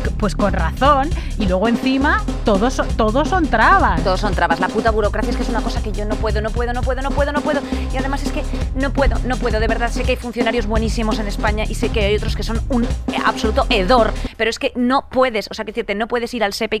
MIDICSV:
0, 0, Header, 1, 3, 480
1, 0, Start_track
1, 0, Tempo, 357143
1, 63, Time_signature, 4, 2, 24, 8
1, 19179, End_track
2, 0, Start_track
2, 0, Title_t, "Detuned saw bass"
2, 0, Program_c, 0, 39
2, 65, Note_on_c, 0, 26, 97
2, 765, Note_off_c, 0, 26, 0
2, 778, Note_on_c, 0, 36, 78
2, 997, Note_off_c, 0, 36, 0
2, 1021, Note_on_c, 0, 26, 75
2, 1963, Note_off_c, 0, 26, 0
2, 2702, Note_on_c, 0, 36, 79
2, 2919, Note_off_c, 0, 36, 0
2, 2942, Note_on_c, 0, 29, 93
2, 3182, Note_on_c, 0, 26, 90
2, 3202, Note_off_c, 0, 29, 0
2, 3399, Note_off_c, 0, 26, 0
2, 3422, Note_on_c, 0, 26, 83
2, 3884, Note_off_c, 0, 26, 0
2, 3897, Note_on_c, 0, 28, 98
2, 4601, Note_off_c, 0, 28, 0
2, 4617, Note_on_c, 0, 26, 80
2, 4837, Note_off_c, 0, 26, 0
2, 4862, Note_on_c, 0, 28, 79
2, 5803, Note_off_c, 0, 28, 0
2, 6549, Note_on_c, 0, 26, 76
2, 7024, Note_on_c, 0, 31, 90
2, 7044, Note_off_c, 0, 26, 0
2, 7134, Note_off_c, 0, 31, 0
2, 7146, Note_on_c, 0, 33, 93
2, 7252, Note_off_c, 0, 33, 0
2, 7262, Note_on_c, 0, 28, 99
2, 7724, Note_off_c, 0, 28, 0
2, 7746, Note_on_c, 0, 26, 97
2, 8445, Note_off_c, 0, 26, 0
2, 8457, Note_on_c, 0, 36, 79
2, 8676, Note_off_c, 0, 36, 0
2, 8698, Note_on_c, 0, 26, 75
2, 9642, Note_off_c, 0, 26, 0
2, 10380, Note_on_c, 0, 36, 77
2, 10598, Note_off_c, 0, 36, 0
2, 10619, Note_on_c, 0, 29, 91
2, 10862, Note_on_c, 0, 26, 93
2, 10882, Note_off_c, 0, 29, 0
2, 11079, Note_off_c, 0, 26, 0
2, 11102, Note_on_c, 0, 26, 80
2, 11564, Note_off_c, 0, 26, 0
2, 11581, Note_on_c, 0, 28, 98
2, 12283, Note_off_c, 0, 28, 0
2, 12298, Note_on_c, 0, 26, 75
2, 12517, Note_off_c, 0, 26, 0
2, 12538, Note_on_c, 0, 28, 79
2, 13482, Note_off_c, 0, 28, 0
2, 14216, Note_on_c, 0, 26, 76
2, 14436, Note_off_c, 0, 26, 0
2, 14457, Note_on_c, 0, 31, 96
2, 14697, Note_on_c, 0, 28, 99
2, 14717, Note_off_c, 0, 31, 0
2, 15401, Note_off_c, 0, 28, 0
2, 15430, Note_on_c, 0, 26, 98
2, 16128, Note_off_c, 0, 26, 0
2, 16145, Note_on_c, 0, 36, 77
2, 16361, Note_off_c, 0, 36, 0
2, 16380, Note_on_c, 0, 26, 78
2, 17323, Note_off_c, 0, 26, 0
2, 18061, Note_on_c, 0, 36, 79
2, 18278, Note_off_c, 0, 36, 0
2, 18304, Note_on_c, 0, 29, 92
2, 18544, Note_on_c, 0, 26, 91
2, 18564, Note_off_c, 0, 29, 0
2, 18760, Note_off_c, 0, 26, 0
2, 18784, Note_on_c, 0, 26, 81
2, 19179, Note_off_c, 0, 26, 0
2, 19179, End_track
3, 0, Start_track
3, 0, Title_t, "Drums"
3, 64, Note_on_c, 9, 42, 81
3, 66, Note_on_c, 9, 36, 111
3, 198, Note_off_c, 9, 42, 0
3, 200, Note_off_c, 9, 36, 0
3, 302, Note_on_c, 9, 42, 55
3, 436, Note_off_c, 9, 42, 0
3, 529, Note_on_c, 9, 38, 102
3, 543, Note_on_c, 9, 42, 81
3, 663, Note_off_c, 9, 38, 0
3, 667, Note_on_c, 9, 36, 79
3, 678, Note_off_c, 9, 42, 0
3, 780, Note_off_c, 9, 36, 0
3, 780, Note_on_c, 9, 36, 84
3, 788, Note_on_c, 9, 42, 73
3, 914, Note_off_c, 9, 36, 0
3, 923, Note_off_c, 9, 42, 0
3, 1031, Note_on_c, 9, 42, 57
3, 1143, Note_off_c, 9, 42, 0
3, 1143, Note_on_c, 9, 42, 71
3, 1145, Note_on_c, 9, 36, 83
3, 1278, Note_off_c, 9, 42, 0
3, 1279, Note_off_c, 9, 36, 0
3, 1390, Note_on_c, 9, 42, 52
3, 1494, Note_off_c, 9, 42, 0
3, 1494, Note_on_c, 9, 42, 76
3, 1501, Note_on_c, 9, 36, 88
3, 1629, Note_off_c, 9, 42, 0
3, 1636, Note_off_c, 9, 36, 0
3, 1754, Note_on_c, 9, 42, 54
3, 1880, Note_on_c, 9, 38, 53
3, 1888, Note_off_c, 9, 42, 0
3, 1973, Note_on_c, 9, 36, 92
3, 1991, Note_on_c, 9, 42, 77
3, 2014, Note_off_c, 9, 38, 0
3, 2108, Note_off_c, 9, 36, 0
3, 2125, Note_off_c, 9, 42, 0
3, 2215, Note_on_c, 9, 42, 74
3, 2224, Note_on_c, 9, 38, 85
3, 2341, Note_off_c, 9, 38, 0
3, 2341, Note_on_c, 9, 38, 96
3, 2343, Note_off_c, 9, 42, 0
3, 2343, Note_on_c, 9, 42, 73
3, 2454, Note_off_c, 9, 42, 0
3, 2454, Note_on_c, 9, 42, 74
3, 2458, Note_off_c, 9, 38, 0
3, 2458, Note_on_c, 9, 38, 101
3, 2589, Note_off_c, 9, 38, 0
3, 2589, Note_off_c, 9, 42, 0
3, 2589, Note_on_c, 9, 38, 50
3, 2705, Note_off_c, 9, 38, 0
3, 2705, Note_on_c, 9, 38, 91
3, 2705, Note_on_c, 9, 42, 74
3, 2819, Note_off_c, 9, 38, 0
3, 2819, Note_on_c, 9, 38, 30
3, 2839, Note_off_c, 9, 42, 0
3, 2937, Note_on_c, 9, 42, 57
3, 2954, Note_off_c, 9, 38, 0
3, 3063, Note_off_c, 9, 42, 0
3, 3063, Note_on_c, 9, 42, 69
3, 3066, Note_on_c, 9, 38, 88
3, 3182, Note_off_c, 9, 38, 0
3, 3182, Note_on_c, 9, 38, 30
3, 3198, Note_off_c, 9, 42, 0
3, 3302, Note_on_c, 9, 42, 57
3, 3316, Note_off_c, 9, 38, 0
3, 3421, Note_off_c, 9, 42, 0
3, 3421, Note_on_c, 9, 42, 84
3, 3426, Note_on_c, 9, 38, 105
3, 3540, Note_off_c, 9, 38, 0
3, 3540, Note_on_c, 9, 38, 57
3, 3555, Note_off_c, 9, 42, 0
3, 3661, Note_on_c, 9, 42, 58
3, 3674, Note_off_c, 9, 38, 0
3, 3780, Note_on_c, 9, 38, 44
3, 3795, Note_off_c, 9, 42, 0
3, 3889, Note_on_c, 9, 42, 75
3, 3899, Note_on_c, 9, 36, 112
3, 3915, Note_off_c, 9, 38, 0
3, 4023, Note_off_c, 9, 42, 0
3, 4033, Note_off_c, 9, 36, 0
3, 4141, Note_on_c, 9, 42, 62
3, 4275, Note_off_c, 9, 42, 0
3, 4373, Note_on_c, 9, 38, 110
3, 4381, Note_on_c, 9, 42, 82
3, 4496, Note_on_c, 9, 36, 95
3, 4507, Note_off_c, 9, 38, 0
3, 4515, Note_off_c, 9, 42, 0
3, 4619, Note_on_c, 9, 38, 39
3, 4621, Note_on_c, 9, 42, 64
3, 4631, Note_off_c, 9, 36, 0
3, 4753, Note_off_c, 9, 38, 0
3, 4756, Note_off_c, 9, 42, 0
3, 4856, Note_on_c, 9, 42, 85
3, 4990, Note_off_c, 9, 42, 0
3, 4992, Note_on_c, 9, 38, 35
3, 5098, Note_on_c, 9, 42, 59
3, 5110, Note_on_c, 9, 36, 80
3, 5127, Note_off_c, 9, 38, 0
3, 5220, Note_off_c, 9, 36, 0
3, 5220, Note_on_c, 9, 36, 81
3, 5233, Note_off_c, 9, 42, 0
3, 5337, Note_on_c, 9, 42, 78
3, 5344, Note_on_c, 9, 38, 101
3, 5354, Note_off_c, 9, 36, 0
3, 5462, Note_off_c, 9, 38, 0
3, 5462, Note_on_c, 9, 38, 32
3, 5472, Note_off_c, 9, 42, 0
3, 5576, Note_on_c, 9, 42, 68
3, 5597, Note_off_c, 9, 38, 0
3, 5705, Note_on_c, 9, 38, 52
3, 5710, Note_off_c, 9, 42, 0
3, 5815, Note_on_c, 9, 42, 85
3, 5818, Note_on_c, 9, 36, 111
3, 5840, Note_off_c, 9, 38, 0
3, 5949, Note_off_c, 9, 42, 0
3, 5952, Note_off_c, 9, 36, 0
3, 6059, Note_on_c, 9, 38, 95
3, 6066, Note_on_c, 9, 42, 70
3, 6188, Note_off_c, 9, 38, 0
3, 6188, Note_off_c, 9, 42, 0
3, 6188, Note_on_c, 9, 38, 87
3, 6188, Note_on_c, 9, 42, 78
3, 6292, Note_off_c, 9, 38, 0
3, 6292, Note_on_c, 9, 38, 92
3, 6304, Note_off_c, 9, 42, 0
3, 6304, Note_on_c, 9, 42, 74
3, 6425, Note_off_c, 9, 42, 0
3, 6425, Note_on_c, 9, 42, 76
3, 6427, Note_off_c, 9, 38, 0
3, 6429, Note_on_c, 9, 38, 96
3, 6541, Note_off_c, 9, 42, 0
3, 6541, Note_on_c, 9, 42, 63
3, 6551, Note_on_c, 9, 36, 91
3, 6563, Note_off_c, 9, 38, 0
3, 6676, Note_off_c, 9, 42, 0
3, 6685, Note_off_c, 9, 36, 0
3, 6779, Note_on_c, 9, 42, 68
3, 6780, Note_on_c, 9, 36, 86
3, 6913, Note_off_c, 9, 42, 0
3, 6915, Note_off_c, 9, 36, 0
3, 7023, Note_on_c, 9, 38, 94
3, 7026, Note_on_c, 9, 42, 79
3, 7136, Note_off_c, 9, 38, 0
3, 7136, Note_on_c, 9, 38, 100
3, 7146, Note_off_c, 9, 42, 0
3, 7146, Note_on_c, 9, 42, 72
3, 7261, Note_off_c, 9, 38, 0
3, 7261, Note_on_c, 9, 38, 92
3, 7273, Note_off_c, 9, 42, 0
3, 7273, Note_on_c, 9, 42, 71
3, 7373, Note_off_c, 9, 38, 0
3, 7373, Note_on_c, 9, 38, 98
3, 7376, Note_off_c, 9, 42, 0
3, 7376, Note_on_c, 9, 42, 79
3, 7495, Note_off_c, 9, 38, 0
3, 7495, Note_on_c, 9, 38, 100
3, 7505, Note_off_c, 9, 42, 0
3, 7505, Note_on_c, 9, 42, 71
3, 7615, Note_off_c, 9, 42, 0
3, 7615, Note_on_c, 9, 42, 65
3, 7616, Note_off_c, 9, 38, 0
3, 7616, Note_on_c, 9, 38, 95
3, 7747, Note_off_c, 9, 42, 0
3, 7747, Note_on_c, 9, 42, 89
3, 7748, Note_on_c, 9, 36, 110
3, 7750, Note_off_c, 9, 38, 0
3, 7882, Note_off_c, 9, 36, 0
3, 7882, Note_off_c, 9, 42, 0
3, 7984, Note_on_c, 9, 42, 62
3, 8119, Note_off_c, 9, 42, 0
3, 8218, Note_on_c, 9, 42, 78
3, 8220, Note_on_c, 9, 38, 105
3, 8340, Note_on_c, 9, 36, 86
3, 8352, Note_off_c, 9, 42, 0
3, 8354, Note_off_c, 9, 38, 0
3, 8458, Note_off_c, 9, 36, 0
3, 8458, Note_on_c, 9, 36, 94
3, 8462, Note_on_c, 9, 42, 69
3, 8593, Note_off_c, 9, 36, 0
3, 8596, Note_off_c, 9, 42, 0
3, 8705, Note_on_c, 9, 42, 57
3, 8822, Note_off_c, 9, 42, 0
3, 8822, Note_on_c, 9, 36, 87
3, 8822, Note_on_c, 9, 42, 73
3, 8956, Note_off_c, 9, 36, 0
3, 8957, Note_off_c, 9, 42, 0
3, 9063, Note_on_c, 9, 42, 59
3, 9179, Note_on_c, 9, 36, 91
3, 9180, Note_off_c, 9, 42, 0
3, 9180, Note_on_c, 9, 42, 69
3, 9314, Note_off_c, 9, 36, 0
3, 9314, Note_off_c, 9, 42, 0
3, 9425, Note_on_c, 9, 42, 55
3, 9539, Note_on_c, 9, 38, 51
3, 9560, Note_off_c, 9, 42, 0
3, 9652, Note_on_c, 9, 36, 110
3, 9654, Note_on_c, 9, 42, 88
3, 9673, Note_off_c, 9, 38, 0
3, 9786, Note_off_c, 9, 36, 0
3, 9789, Note_off_c, 9, 42, 0
3, 9898, Note_on_c, 9, 42, 68
3, 9900, Note_on_c, 9, 38, 98
3, 10012, Note_off_c, 9, 38, 0
3, 10012, Note_on_c, 9, 38, 106
3, 10026, Note_off_c, 9, 42, 0
3, 10026, Note_on_c, 9, 42, 69
3, 10125, Note_off_c, 9, 38, 0
3, 10125, Note_on_c, 9, 38, 117
3, 10134, Note_off_c, 9, 42, 0
3, 10134, Note_on_c, 9, 42, 80
3, 10253, Note_off_c, 9, 38, 0
3, 10253, Note_on_c, 9, 38, 55
3, 10269, Note_off_c, 9, 42, 0
3, 10377, Note_off_c, 9, 38, 0
3, 10377, Note_on_c, 9, 38, 101
3, 10378, Note_on_c, 9, 42, 75
3, 10506, Note_off_c, 9, 38, 0
3, 10506, Note_on_c, 9, 38, 30
3, 10513, Note_off_c, 9, 42, 0
3, 10618, Note_on_c, 9, 42, 59
3, 10641, Note_off_c, 9, 38, 0
3, 10734, Note_off_c, 9, 42, 0
3, 10734, Note_on_c, 9, 42, 74
3, 10744, Note_on_c, 9, 38, 92
3, 10857, Note_off_c, 9, 38, 0
3, 10857, Note_on_c, 9, 38, 29
3, 10868, Note_off_c, 9, 42, 0
3, 10988, Note_on_c, 9, 42, 56
3, 10991, Note_off_c, 9, 38, 0
3, 11086, Note_off_c, 9, 42, 0
3, 11086, Note_on_c, 9, 42, 81
3, 11102, Note_on_c, 9, 38, 103
3, 11220, Note_off_c, 9, 42, 0
3, 11232, Note_off_c, 9, 38, 0
3, 11232, Note_on_c, 9, 38, 51
3, 11343, Note_on_c, 9, 42, 60
3, 11366, Note_off_c, 9, 38, 0
3, 11468, Note_on_c, 9, 38, 47
3, 11478, Note_off_c, 9, 42, 0
3, 11570, Note_on_c, 9, 42, 81
3, 11582, Note_on_c, 9, 36, 106
3, 11602, Note_off_c, 9, 38, 0
3, 11704, Note_off_c, 9, 42, 0
3, 11717, Note_off_c, 9, 36, 0
3, 11832, Note_on_c, 9, 42, 61
3, 11966, Note_off_c, 9, 42, 0
3, 12064, Note_on_c, 9, 42, 75
3, 12066, Note_on_c, 9, 38, 109
3, 12186, Note_on_c, 9, 36, 82
3, 12199, Note_off_c, 9, 42, 0
3, 12200, Note_off_c, 9, 38, 0
3, 12292, Note_on_c, 9, 38, 35
3, 12298, Note_on_c, 9, 42, 60
3, 12321, Note_off_c, 9, 36, 0
3, 12426, Note_off_c, 9, 38, 0
3, 12433, Note_off_c, 9, 42, 0
3, 12537, Note_on_c, 9, 42, 83
3, 12660, Note_on_c, 9, 38, 38
3, 12672, Note_off_c, 9, 42, 0
3, 12770, Note_on_c, 9, 42, 63
3, 12779, Note_on_c, 9, 36, 85
3, 12794, Note_off_c, 9, 38, 0
3, 12900, Note_off_c, 9, 36, 0
3, 12900, Note_on_c, 9, 36, 92
3, 12905, Note_off_c, 9, 42, 0
3, 13022, Note_on_c, 9, 38, 107
3, 13022, Note_on_c, 9, 42, 75
3, 13035, Note_off_c, 9, 36, 0
3, 13141, Note_off_c, 9, 38, 0
3, 13141, Note_on_c, 9, 38, 36
3, 13156, Note_off_c, 9, 42, 0
3, 13267, Note_on_c, 9, 42, 62
3, 13276, Note_off_c, 9, 38, 0
3, 13385, Note_on_c, 9, 38, 54
3, 13402, Note_off_c, 9, 42, 0
3, 13495, Note_on_c, 9, 42, 86
3, 13502, Note_on_c, 9, 36, 107
3, 13519, Note_off_c, 9, 38, 0
3, 13629, Note_off_c, 9, 42, 0
3, 13637, Note_off_c, 9, 36, 0
3, 13736, Note_on_c, 9, 42, 64
3, 13871, Note_off_c, 9, 42, 0
3, 13984, Note_on_c, 9, 42, 85
3, 13987, Note_on_c, 9, 38, 117
3, 14104, Note_off_c, 9, 38, 0
3, 14104, Note_on_c, 9, 38, 54
3, 14118, Note_off_c, 9, 42, 0
3, 14239, Note_off_c, 9, 38, 0
3, 14457, Note_on_c, 9, 36, 106
3, 14465, Note_on_c, 9, 42, 88
3, 14580, Note_off_c, 9, 36, 0
3, 14580, Note_on_c, 9, 36, 83
3, 14600, Note_off_c, 9, 42, 0
3, 14696, Note_on_c, 9, 42, 61
3, 14715, Note_off_c, 9, 36, 0
3, 14814, Note_off_c, 9, 42, 0
3, 14814, Note_on_c, 9, 42, 43
3, 14936, Note_off_c, 9, 42, 0
3, 14936, Note_on_c, 9, 42, 85
3, 14949, Note_on_c, 9, 38, 112
3, 15059, Note_off_c, 9, 38, 0
3, 15059, Note_on_c, 9, 38, 50
3, 15070, Note_off_c, 9, 42, 0
3, 15180, Note_on_c, 9, 42, 64
3, 15193, Note_off_c, 9, 38, 0
3, 15300, Note_on_c, 9, 38, 41
3, 15314, Note_off_c, 9, 42, 0
3, 15416, Note_on_c, 9, 42, 80
3, 15430, Note_on_c, 9, 36, 111
3, 15434, Note_off_c, 9, 38, 0
3, 15551, Note_off_c, 9, 42, 0
3, 15565, Note_off_c, 9, 36, 0
3, 15658, Note_on_c, 9, 42, 59
3, 15793, Note_off_c, 9, 42, 0
3, 15900, Note_on_c, 9, 38, 100
3, 15902, Note_on_c, 9, 42, 87
3, 16027, Note_on_c, 9, 36, 85
3, 16035, Note_off_c, 9, 38, 0
3, 16036, Note_off_c, 9, 42, 0
3, 16141, Note_on_c, 9, 42, 78
3, 16145, Note_off_c, 9, 36, 0
3, 16145, Note_on_c, 9, 36, 84
3, 16276, Note_off_c, 9, 42, 0
3, 16279, Note_off_c, 9, 36, 0
3, 16371, Note_on_c, 9, 42, 63
3, 16501, Note_on_c, 9, 36, 88
3, 16506, Note_off_c, 9, 42, 0
3, 16508, Note_on_c, 9, 42, 69
3, 16636, Note_off_c, 9, 36, 0
3, 16643, Note_off_c, 9, 42, 0
3, 16744, Note_on_c, 9, 42, 57
3, 16868, Note_off_c, 9, 42, 0
3, 16868, Note_on_c, 9, 42, 69
3, 16872, Note_on_c, 9, 36, 87
3, 17002, Note_off_c, 9, 42, 0
3, 17007, Note_off_c, 9, 36, 0
3, 17102, Note_on_c, 9, 42, 53
3, 17231, Note_on_c, 9, 38, 50
3, 17237, Note_off_c, 9, 42, 0
3, 17341, Note_on_c, 9, 36, 100
3, 17341, Note_on_c, 9, 42, 80
3, 17366, Note_off_c, 9, 38, 0
3, 17475, Note_off_c, 9, 36, 0
3, 17475, Note_off_c, 9, 42, 0
3, 17581, Note_on_c, 9, 38, 92
3, 17594, Note_on_c, 9, 42, 71
3, 17704, Note_off_c, 9, 42, 0
3, 17704, Note_on_c, 9, 42, 80
3, 17710, Note_off_c, 9, 38, 0
3, 17710, Note_on_c, 9, 38, 101
3, 17827, Note_off_c, 9, 42, 0
3, 17827, Note_on_c, 9, 42, 79
3, 17832, Note_off_c, 9, 38, 0
3, 17832, Note_on_c, 9, 38, 100
3, 17950, Note_off_c, 9, 38, 0
3, 17950, Note_on_c, 9, 38, 48
3, 17962, Note_off_c, 9, 42, 0
3, 18060, Note_off_c, 9, 38, 0
3, 18060, Note_on_c, 9, 38, 98
3, 18062, Note_on_c, 9, 42, 70
3, 18190, Note_off_c, 9, 38, 0
3, 18190, Note_on_c, 9, 38, 33
3, 18196, Note_off_c, 9, 42, 0
3, 18299, Note_on_c, 9, 42, 59
3, 18325, Note_off_c, 9, 38, 0
3, 18416, Note_on_c, 9, 38, 106
3, 18428, Note_off_c, 9, 42, 0
3, 18428, Note_on_c, 9, 42, 73
3, 18550, Note_off_c, 9, 38, 0
3, 18551, Note_on_c, 9, 38, 30
3, 18562, Note_off_c, 9, 42, 0
3, 18658, Note_on_c, 9, 42, 63
3, 18685, Note_off_c, 9, 38, 0
3, 18788, Note_on_c, 9, 38, 109
3, 18789, Note_off_c, 9, 42, 0
3, 18789, Note_on_c, 9, 42, 79
3, 18909, Note_off_c, 9, 38, 0
3, 18909, Note_on_c, 9, 38, 58
3, 18924, Note_off_c, 9, 42, 0
3, 19026, Note_on_c, 9, 42, 68
3, 19043, Note_off_c, 9, 38, 0
3, 19160, Note_off_c, 9, 42, 0
3, 19179, End_track
0, 0, End_of_file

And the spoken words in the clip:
pues con razón, y luego encima todos, todos son trabas. Todos son trabas. La puta burocracia es que es una cosa que yo no puedo, no puedo, no puedo, no puedo, no puedo. Y además es que no puedo, no puedo. De verdad, sé que hay funcionarios buenísimos en España y sé que hay otros que son un eh, absoluto hedor. Pero es que no puedes, o sea, que decirte, no puedes ir al SEPE y